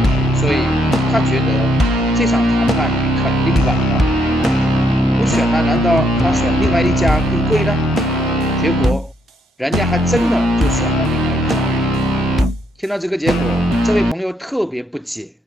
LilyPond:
<<
  \new Staff \with { instrumentName = "Distorted electric guitar" } { \clef bass \time 4/4 \key c \minor \tempo 4 = 68 <c, c>8 <ees, ees>8 <c, c>4 <bes, bes>4 <c, c>4 | <c, c>8 <ees, ees>8 <c, c>4 <bes, bes>4 <c, c>4 | <c, c>8 <ees, ees>8 <c, c>4 r4 <f, f>8 <bes, bes>8 | <c, c>8 <ees, ees>8 <c, c>4 r4 <f, f>8 <bes, bes>8 | }
  \new Staff \with { instrumentName = "Distorted electric guitar" } { \clef bass \time 4/4 \key c \minor <c, c>8 <ees, ees>8 <c, c>4 <bes, bes>4 <c, c>4 | <c, c>8 <ees, ees>8 <c, c>4 <bes, bes>4 <c, c>4 | <c, c>8 <ees, ees>8 <c, c>4 r4 <f, f>8 <bes, bes>8 | <c, c>8 <ees, ees>8 <c, c>4 r4 <f, f>8 <bes, bes>8 | }
  \new Staff \with { instrumentName = "Picked electric bass" } { \clef bass \time 4/4 \key c \minor c,,8 ees,,8 c,,4 bes,,4 c,,4 | c,,8 ees,,8 c,,4 bes,,4 c,,4 | c,,8 ees,,8 c,,4 r4 f,,8 bes,,8 | c,,8 ees,,8 c,,4 r4 f,,8 bes,,8 | }
  \new DrumStaff \with { instrumentName = "Drums" } \drummode { \time 4/4 <cymc bd>4 <cymc sn>4 <cymc bd>4 <cymc sn>4 | <cymc bd>8 bd8 <cymc sn>4 sn8 tommh16 tommh16 toml8 tomfh16 tomfh16 | <hho bd>8 hho8 <hho sn>8 hho8 <hho bd>8 hho8 <hho sn>8 hho8 | <hho bd>8 hho8 <hho sn>8 hho8 <hho bd>8 hho8 <hho sn>8 hho8 | }
>>